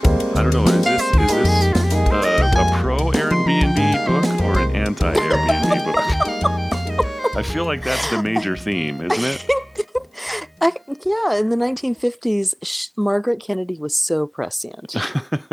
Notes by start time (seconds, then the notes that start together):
0.03 D#2 G3 G#3 A#3 C4, kick, hi-hat pedal, ride
0.20 ride
0.35 D#2, hi-hat pedal
0.52 ride
0.66 F3 G3 G#3 A#3 C4, snare, hi-hat pedal, ride
0.83 F5, ride
0.97 C5, muted fingered electric bass stroke, hi-hat pedal
1.13 D#2, kick, ride
1.18 G#4
1.28 G3 G#3 A#3 D#4, muted fingered electric bass stroke, hi-hat pedal, ride
1.33 G4
1.44 F2, ride
1.49 G#4
1.60 G4, hi-hat pedal
1.73 F2 F4, snare, ride
1.84 G4
1.90 G3 G#3 A#3 D#4, snare, hi-hat pedal, ride
1.95 G#4
2.06 kick, ride
2.11 C5
2.22 D#5, hi-hat pedal
2.38 C2, ride
2.42 G5
2.52 F2 G3 G#3 A#3 F4 G#5, kick, ride
2.68 ride
2.84 C2
2.99 ride
3.14 G3 G#3 A#3 D#4, snare, ride
3.30 F3 C6, ride
3.46 F3 A#5
3.61 G5, kick, ride
3.75 G#2 G3 G#3 A#3 D#4 G#5, ride
3.92 F5, muted fingered electric bass stroke, ride
4.07 F3 C5
4.23 G#4, snare, ride
4.38 F2 G3 G#3 A#3 C4 G4, ride
4.55 C2 C5, kick, ride
4.86 ride
5.00 D#2 G3 G#3 A#3 D#4, kick, ride
5.17 C6, muted fingered electric bass stroke, ride
5.32 D#2 A#5
5.49 G5, ride
5.61 F3 G3 G#3 A#3 D#4 G#5, snare, ride
5.74 G5
5.79 ride
5.86 G#5
5.94 A#5, muted fingered electric bass stroke
6.10 D#2 G5, kick, ride
6.24 G3 G#3 A#3 D#4, muted fingered electric bass stroke, ride
6.28 F5
6.41 F2 G#5, ride
6.58 G5
6.71 F2 F5, snare, ride
6.85 G3 G#3 A#3 D#4, ride
6.90 D#5
7.02 C#5, kick, ride
7.19 C5
7.33 C2 A#4, ride
7.48 F2 F3 G#3 A#3 F4 G#4, kick, ride
7.64 ride
7.80 C2
7.95 ride
8.08 G3 G#3 A#3 D#4, ride
8.26 F3, ride
8.42 F3 D#5
8.56 kick, ride
8.72 G#2 G3 G#3 A#3 C4 F5, ride
8.88 muted fingered electric bass stroke, ride
9.03 F3 D#5
9.18 ride
9.33 F2 G3 G#3 A#3 F4, ride
9.49 C2, kick, ride
9.79 muted fingered electric bass stroke, ride
9.95 D#2 G3 G#3 A#3 C4, kick, ride
10.11 ride
10.26 D#2 D#5
10.42 ride
10.57 F3 G3 G#3 A#3 D#4 F5, ride
10.73 ride
10.88 D#5, muted fingered electric bass stroke
11.04 D#2, kick, ride
11.18 G3 G#3 A#3 D#4, muted fingered electric bass stroke, ride
11.34 F2, ride
11.65 F2, ride
11.81 G3 G#3 A#3 D#4, ride
11.97 kick, ride
12.26 C2, ride